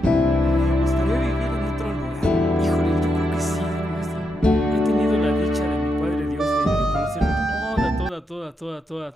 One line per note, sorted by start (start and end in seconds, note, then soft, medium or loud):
0.03 2.12 C2 medium
0.03 2.22 C3 medium
0.03 2.22 E3 medium
0.03 2.23 G3 medium
0.03 2.12 C4 medium
0.03 2.12 D4 medium
0.03 2.24 D4 medium
0.03 2.12 E4 medium
0.03 2.23 E4 medium
2.22 4.32 E2 medium
2.22 4.41 B2 medium
2.22 4.41 D3 medium
2.22 4.31 G3 medium
2.22 4.42 G3 medium
2.22 4.42 B3 medium
2.22 4.31 D4 soft
2.22 4.31 E4 medium
2.22 4.43 E4 medium
4.42 6.54 D2 medium
4.42 6.63 D3 medium
4.42 6.53 A3 medium
4.42 6.64 A3 medium
4.42 6.53 D4 soft
4.42 6.64 D4 medium
4.42 6.54 F#4 medium
4.42 6.65 F#4 medium
6.40 6.64 D5 medium
6.64 6.89 G1 medium
6.64 6.73 D3 medium
6.64 6.73 G3 soft
6.64 6.74 A#3 soft
6.64 6.74 D4 medium
6.64 6.74 G4 medium
6.64 6.94 D#5 medium
6.94 7.06 F5 medium
7.21 7.44 D2 medium
7.21 7.30 D3 soft
7.21 7.30 G3 medium
7.21 7.30 A#3 medium
7.21 7.30 D4 medium
7.21 7.30 G4 medium
7.21 7.73 G5 medium
7.76 8.00 C2 medium
7.76 7.85 C3 medium
7.76 7.85 E3 medium
7.76 7.85 A#3 medium
7.76 7.86 C4 medium
7.76 7.86 E4 medium
7.76 7.90 A5 medium
8.05 8.09 G5 medium